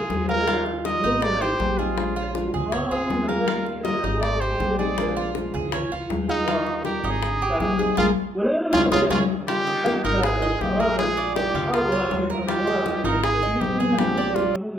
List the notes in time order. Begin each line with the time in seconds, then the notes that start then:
Already playing: F4 G#4
0.09 D#2 G#3 B3 F4 G#4, high bongo, low bongo, high conga
0.28 G#3 B3 F4 G#4 A#4 F5, high bongo, high conga
0.47 D#3 G3 D#4 F4, high bongo
0.66 high bongo, high conga
0.85 D#3 G3 D#4 F4 A#4 D#5, high bongo, high conga
1.04 G#1 D#4, high bongo, high conga
1.22 D5, muted nylon-string guitar stroke, high bongo, high conga
1.41 G4 C5, high conga
1.59 A#1 G3 C4 D#4 G#4, high bongo, low bongo, high conga
1.78 G3 C4 D#4 F4 G#4, high bongo, high conga
1.97 F3 G#3 D4 F4, high bongo, high conga
2.16 F4, high bongo, high conga
2.34 F3 G#3 D4 F4, high bongo, high conga
2.54 C#2 G#4, high bongo, high conga, low conga
2.72 C#4, muted nylon-string guitar stroke, high bongo, high conga, low conga
2.91 C#2 F4 G#4, high conga
3.09 D#2 G#3 B3 F4 G#4, high bongo, low bongo, high conga
3.28 G#3 B3 F4 G#4 A#4 F5, high bongo, high conga
3.46 D#3 G3 D#4 F4, high bongo, high conga
3.66 high bongo, high conga
3.84 D#3 G3 D#4 F4 A#4 D#5, high bongo, high conga
4.04 G#1 D#4, high bongo, high conga
4.21 D5, muted nylon-string guitar stroke, high bongo, high conga
4.41 G4 C5, high conga
4.60 A#1 G3 C4 D#4 G#4, high bongo, low bongo, high conga
4.79 G3 C4 D#4 G#4 D5, high bongo, high conga
4.98 F3 G#3 D4 F4, high bongo, high conga
5.16 F4, high bongo, high conga
5.34 F3 G#3 D4 F4, high bongo, high conga
5.54 C#2 G#4, high bongo, high conga, low conga
5.72 C#4, muted nylon-string guitar stroke, high bongo, high conga, low conga
5.91 C#2 F4, high conga
6.10 D#2 G#3 B3 F4 G#4, high bongo, low bongo, high conga
6.28 G#3 B3 D#4 F4 G#4 F5, high bongo, high conga
6.47 D#3 G3 D#4 F4, high bongo, high conga
6.67 high bongo, high conga
6.85 D#3 G3 D#4 F4 G4 A#4, high bongo, high conga
7.04 G#1 D#4, high bongo, high conga
7.10 G#4
7.22 muted nylon-string guitar stroke, high bongo, high conga
7.41 G4, high conga
7.60 A#1 G3 C4 D#4 G#4, high bongo, low bongo, high conga
7.79 G3 C4 D#4 G#4, high bongo, high conga
7.97 A#1 G#3 A#3 D4 F4 G#4 A#4, high bongo, high conga
8.73 C#2 G#3 B3 C#4 F4 G#4, high bongo, high conga
8.91 C#2 G#3 B3 C#4 F4 G#4, high bongo, high conga
9.10 C#2 G#3 B3 C#4 F4 G#4, high bongo, high conga
9.47 D#3 G3 D#4 F4 G4, high bongo, high conga
9.67 D#5, high bongo, high conga
9.85 D#3 G3 D#4 F4, high bongo, high conga
10.04 G#1 G3 D#4 F4 A#4, high bongo
10.23 G#4, muted nylon-string guitar stroke, high bongo, high conga
10.42 D#5, high conga
10.61 A#1 C4 D#4 G4 G#4, high bongo, low bongo, high conga
10.80 G#4 A#4, high bongo, high conga
10.98 F3 G#3 D4 F4 G#4, high bongo, high conga
11.17 D5, high bongo, high conga
11.36 F3 G#3 D4 F4 G4, high bongo, high conga
11.54 C#2 G#3 D4 F4, high bongo, high conga, low conga
11.73 F4, muted nylon-string guitar stroke, high bongo, high conga
11.92 C#5, high conga
12.10 D#2 G#3 B3 F4 G#4, high bongo, low bongo, high conga
12.30 A#4, high bongo, high conga
12.48 D#3 G3 D#4 F4 G4, high bongo, high conga
12.67 D#5, high bongo, high conga
12.85 D#3 G3 D#4 F4, high bongo, high conga
13.04 G#1 G3 D#4 F4 A#4, high bongo
13.23 G#4, muted nylon-string guitar stroke, high bongo, high conga
13.43 D#5, high conga
13.61 A#1 C4 D#4 G4 G#4, high bongo, low bongo, high conga
13.79 G#4, high bongo, high conga
13.98 F3 G#3 D4 F4 G4, high bongo, high conga
14.17 D5, high bongo
14.35 F3 G#3 D4 F4, high bongo, high conga